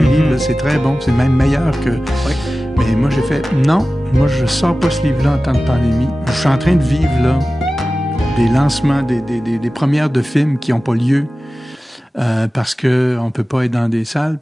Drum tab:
CC |--------|--------|-------x|--------|
TB |-x-x-x-x|-x-x-x-x|-x-x-x--|--------|
CP |--x--xx-|--x--xx-|--x---x-|--------|
BD |o---o---|o---o---|o---o--o|--------|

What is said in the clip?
les livres, c'est très bon, c'est même meilleur que... Oui. Mais moi, j'ai fait, non, moi, je sors pas ce livre-là en temps de pandémie. Je suis en train de vivre, là, des lancements, des, des, des, des premières de films qui n'ont pas lieu. Euh, parce que on peut pas être dans des salles.